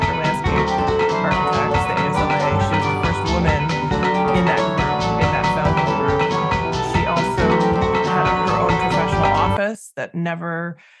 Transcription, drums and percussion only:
0.02 kick medium
0.02 cross-stick medium
0.02 low agogo medium
0.02 shekere medium
0.24 cross-stick medium
0.24 closed hi-hat medium
0.24 low conga medium
0.24 low agogo medium
0.24 shekere medium
0.45 kick medium
0.45 shekere medium
0.56 cross-stick medium
0.56 high conga medium
0.56 low agogo medium
0.67 closed hi-hat soft
0.67 shekere medium
0.80 high conga medium
0.87 kick medium
0.87 shekere medium
0.99 cross-stick medium
0.99 high conga medium
0.99 low agogo medium
1.09 closed hi-hat soft
1.09 low conga medium
1.09 shekere medium
1.22 low conga medium
1.31 kick medium
1.31 cross-stick medium
1.31 low agogo medium
1.31 shekere medium
1.53 closed hi-hat soft
1.53 high conga medium
1.53 shekere medium
1.74 kick medium
1.74 cross-stick medium
1.74 low agogo medium
1.74 shekere medium
1.97 cross-stick medium
1.97 closed hi-hat soft
1.97 low conga medium
1.97 low agogo medium
2.17 kick medium
2.17 shekere medium
2.30 cross-stick medium
2.30 high conga medium
2.30 low agogo medium
2.39 closed hi-hat soft
2.39 shekere medium
2.52 high conga medium
2.61 kick medium
2.61 shekere medium
2.73 cross-stick medium
2.73 high conga medium
2.73 low agogo medium
2.82 closed hi-hat soft
2.82 low conga medium
2.82 shekere medium
3.03 kick medium
3.03 cross-stick medium
3.03 low agogo medium
3.03 shekere medium
3.26 closed hi-hat soft
3.26 high conga medium
3.26 shekere medium
3.48 kick medium
3.48 cross-stick medium
3.48 high conga medium
3.48 low agogo medium
3.48 shekere medium
3.61 high conga medium
3.69 cross-stick medium
3.69 closed hi-hat soft
3.69 low conga medium
3.69 low agogo medium
3.69 shekere medium
3.83 low conga medium
3.91 kick medium
3.91 shekere medium
4.03 cross-stick medium
4.03 low agogo medium
4.14 closed hi-hat soft
4.26 high conga medium
4.35 kick medium
4.35 shekere medium
4.47 cross-stick medium
4.47 high conga medium
4.47 low agogo medium
4.57 closed hi-hat soft
4.57 low conga medium
4.57 shekere medium
4.68 low conga medium
4.79 kick medium
4.79 cross-stick medium
4.79 low agogo medium
4.79 shekere medium
4.99 closed hi-hat soft
4.99 high conga medium
4.99 shekere medium
5.22 kick medium
5.22 cross-stick medium
5.22 low agogo medium
5.22 shekere medium
5.43 cross-stick medium
5.43 closed hi-hat soft
5.43 low conga medium
5.43 low agogo medium
5.43 shekere medium
5.65 kick medium
5.65 shekere medium
5.77 cross-stick medium
5.77 high conga medium
5.77 low agogo medium
5.87 closed hi-hat soft
5.87 shekere medium
5.98 high conga medium
6.08 kick medium
6.08 shekere medium
6.19 cross-stick medium
6.19 high conga medium
6.19 low agogo medium
6.30 closed hi-hat soft
6.30 low conga medium
6.30 shekere medium
6.42 low conga medium
6.51 kick medium
6.51 cross-stick medium
6.51 low agogo medium
6.51 shekere medium
6.72 closed hi-hat soft
6.72 high conga medium
6.72 shekere medium
6.94 kick medium
6.94 cross-stick medium
6.94 low agogo medium
6.94 shekere medium
7.16 cross-stick medium
7.16 closed hi-hat soft
7.16 low conga medium
7.16 low agogo medium
7.16 shekere medium
7.38 kick medium
7.38 shekere medium
7.50 cross-stick medium
7.50 high conga medium
7.50 low agogo medium
7.60 closed hi-hat medium
7.60 shekere medium
7.71 high conga medium
7.81 kick medium
7.81 shekere medium
7.93 cross-stick medium
7.93 high conga medium
7.93 low agogo medium
8.04 closed hi-hat soft
8.04 low conga medium
8.04 shekere medium
8.16 low conga medium
8.25 kick medium
8.25 cross-stick medium
8.25 low agogo medium
8.25 shekere medium
8.47 closed hi-hat medium
8.47 high conga medium
8.47 shekere medium
8.69 kick medium
8.69 cross-stick medium
8.69 low agogo medium
8.69 shekere medium
8.90 cross-stick medium
8.90 closed hi-hat soft
8.90 low conga medium
8.90 low agogo medium
8.90 shekere medium
9.13 kick medium
9.13 shekere medium
9.24 cross-stick medium
9.24 high conga medium
9.24 low agogo medium
9.34 closed hi-hat soft
9.34 shekere medium
9.47 high conga medium

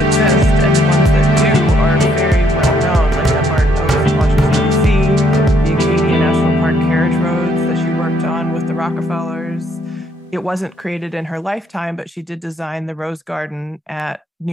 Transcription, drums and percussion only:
0.12 cabasa medium
0.28 cajon slap medium
0.28 cabasa soft
0.42 kick medium
0.42 cabasa soft
0.60 cabasa soft
0.75 cabasa medium
0.92 cabasa soft
1.06 kick medium
1.06 cabasa soft
1.23 cabasa soft
1.37 cajon slap medium
1.37 cabasa medium
1.55 cabasa soft
1.69 kick medium
1.69 cabasa soft
2.01 cajon slap medium
2.01 cabasa medium
2.18 cabasa soft
2.32 kick medium
2.32 cabasa soft
2.49 cabasa soft
2.63 cajon bass medium
2.63 cabasa medium
2.81 cabasa soft
2.95 kick medium
2.95 cabasa soft
3.12 cajon slap medium
3.12 cabasa soft
3.25 cajon bass medium
3.25 cabasa medium
3.44 cabasa soft
3.58 kick medium
3.58 cabasa soft
3.76 cabasa soft
3.89 cajon bass medium
3.89 cajon slap medium
3.89 cabasa medium
4.08 cabasa soft
4.21 kick medium
4.21 cabasa soft
4.38 cajon bass medium
4.53 cajon slap medium
4.53 cabasa medium
4.71 cabasa soft
4.84 kick medium
4.84 cabasa soft
5.03 cabasa soft
5.17 cabasa medium
5.33 cajon slap soft
5.33 cabasa soft
5.47 kick medium
5.47 cabasa soft
5.66 cabasa soft
5.80 cabasa medium
5.97 cabasa soft

